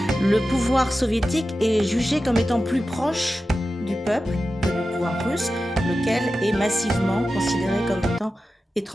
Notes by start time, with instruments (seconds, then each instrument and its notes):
0.08 upright bass C2, twelve-string acoustic guitar C3 F3 C4 F4 G4, fiddle F4, accordion C6, cajon bass, snare, cajon slap, closed hi-hat
0.46 twelve-string acoustic guitar F3 C4 F4 G4, closed hi-hat
0.66 cajon slap
0.84 twelve-string acoustic guitar C4 F4 G4, closed hi-hat
1.21 upright bass F2, twelve-string acoustic guitar F3 C4 F4 A4, kick, cajon bass, cajon slap, closed hi-hat
1.59 twelve-string acoustic guitar C4 F4 A4, closed hi-hat
1.80 cajon slap
1.97 upright bass C2, twelve-string acoustic guitar F3 C4 F4 A4, closed hi-hat
2.35 upright bass F2, twelve-string acoustic guitar F3 C4 F4 A4, cajon bass, cajon slap, snare, closed hi-hat
2.73 twelve-string acoustic guitar F3 C4 F4 A4, cajon slap, closed hi-hat
2.93 cajon slap
3.11 twelve-string acoustic guitar C4 F4 A4, closed hi-hat
3.49 upright bass F2, twelve-string acoustic guitar F3 C4 F4 A4, kick, cajon bass, cajon slap, closed hi-hat
3.87 twelve-string acoustic guitar C4 F4 A4, closed hi-hat
4.07 cajon slap
4.25 upright bass C2, twelve-string acoustic guitar F3 C4 F4 A4, closed hi-hat
4.62 upright bass F2, twelve-string acoustic guitar F3 C4 F4 A4, fiddle A3, accordion F5, cajon bass, snare, cajon slap, closed hi-hat
5.00 twelve-string acoustic guitar F3 C4 F4 A4, fiddle A3, accordion F5, cajon slap, closed hi-hat
5.20 cajon slap
5.38 fiddle A#3, twelve-string acoustic guitar C4 F4 A4, accordion G5, closed hi-hat
5.76 upright bass A#1, twelve-string acoustic guitar A#2 F3 A#3 C#4 F4 A#4, fiddle C#4, accordion A5, kick, cajon bass, cajon slap, closed hi-hat
6.14 twelve-string acoustic guitar A#3 F4 A#4, fiddle C4, accordion A5, closed hi-hat
6.34 cajon slap
6.51 upright bass F2, twelve-string acoustic guitar A#3 C#4 F4 A#4, fiddle A#3, accordion G5, closed hi-hat
6.90 upright bass A#1, twelve-string acoustic guitar A#2 F3 A#3 C#4 F4 A#4, fiddle A#3, accordion F5, cajon bass, snare, cajon slap, closed hi-hat
7.27 twelve-string acoustic guitar A#3 C#4 F4 A#4, fiddle C#4, accordion A#5, cajon slap, closed hi-hat
7.47 cajon slap
7.65 fiddle A#3, twelve-string acoustic guitar A#3 C#4 F4 A#4, accordion G5, closed hi-hat
8.03 upright bass A#1, twelve-string acoustic guitar A#2 F3 A#3 C#4 F4 A#4, fiddle A#3, accordion F5, kick, cajon bass, cajon slap, closed hi-hat